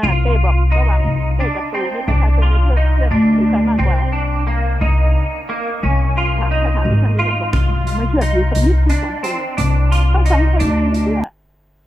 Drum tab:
HH |-----------|-----------|xxxxxxxxxxx|
BD |-----------|-----------|o----------|